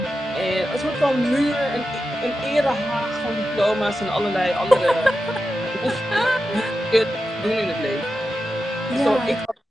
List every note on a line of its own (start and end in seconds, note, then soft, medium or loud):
0.04 0.33 D3 medium
0.04 0.34 A3 loud
0.04 0.34 D4 loud
0.04 0.50 E5 medium
0.33 0.63 D3 medium
0.33 0.64 A3 medium
0.33 0.65 D4 loud
0.51 0.91 D5 medium
0.64 0.94 D3 medium
0.64 0.95 A3 loud
0.64 0.95 D4 loud
0.94 1.22 D3 medium
0.94 1.24 A3 medium
0.94 1.23 D4 loud
0.94 1.24 C5 medium
1.23 1.52 D3 loud
1.23 1.53 A3 loud
1.23 1.53 D4 loud
1.23 1.52 D5 medium
1.52 1.81 D3 medium
1.52 1.83 A3 loud
1.52 1.82 D4 loud
1.52 2.14 F5 medium
1.82 2.13 D3 loud
1.82 2.14 A3 loud
1.82 2.14 D4 loud
2.14 2.42 D3 medium
2.14 2.43 A3 loud
2.14 2.44 D4 loud
2.14 2.39 E5 medium
2.39 2.70 D3 medium
2.39 2.69 E5 medium
2.44 2.72 A3 loud
2.44 2.71 D4 loud
2.70 3.00 D3 medium
2.70 3.02 A3 medium
2.70 3.01 D4 medium
2.70 3.61 D5 loud
3.01 3.31 D3 loud
3.01 3.32 A3 loud
3.01 3.32 D4 loud
3.32 3.59 D3 medium
3.32 3.60 A3 medium
3.32 3.60 D4 loud
3.58 3.88 D3 loud
3.58 3.90 A3 loud
3.58 3.89 D4 loud
3.58 3.89 C5 medium
3.89 4.18 D3 medium
3.89 4.19 A3 medium
3.89 4.18 D4 medium
3.89 4.76 F5 loud
4.19 4.47 D3 loud
4.19 4.49 A3 loud
4.19 4.48 D4 loud
4.49 4.76 D3 medium
4.49 4.79 A3 loud
4.49 4.76 D4 loud
4.77 5.06 A2 loud
4.77 5.07 E3 loud
4.77 5.07 A3 loud
4.77 5.05 E5 loud
5.06 5.35 A2 loud
5.06 5.35 E3 medium
5.06 5.36 A3 loud
5.06 5.54 D5 medium
5.35 5.65 A2 loud
5.35 5.66 E3 loud
5.35 5.65 A3 loud
5.54 5.67 C5 medium
5.65 5.94 A2 medium
5.65 5.94 E3 medium
5.65 5.96 A3 loud
5.65 5.94 C5 medium
5.95 6.23 A2 loud
5.95 6.24 E3 loud
5.95 6.25 A3 loud
5.95 6.23 C5 loud
6.24 6.53 A2 loud
6.24 6.54 E3 loud
6.24 6.55 A3 loud
6.24 6.55 D5 medium
6.54 6.83 A2 medium
6.54 6.83 E3 loud
6.54 6.85 A3 loud
6.54 7.16 C5 medium
6.84 7.12 A2 medium
6.84 7.12 E3 loud
6.84 7.14 A3 loud
7.13 7.43 A2 loud
7.13 7.43 E3 medium
7.13 7.44 A3 loud
7.13 7.43 E5 loud
7.44 7.72 A2 medium
7.44 7.72 E3 medium
7.44 7.73 A3 medium
7.44 7.87 E5 loud
7.73 8.00 A2 medium
7.73 8.01 E3 loud
7.73 8.02 A3 loud
7.87 7.99 D5 loud
8.01 8.30 A2 medium
8.01 8.31 E3 medium
8.01 8.32 A3 loud
8.01 8.95 C5 loud
8.31 8.61 A2 loud
8.31 8.61 E3 loud
8.31 8.62 A3 loud
8.62 8.90 A2 medium
8.62 8.91 E3 medium
8.62 8.92 A3 medium
8.92 9.20 A2 medium
8.92 9.20 E3 loud
8.92 9.21 A3 loud
8.92 9.45 E5 loud
9.21 9.45 A2 medium
9.21 9.45 E3 medium
9.21 9.45 A3 medium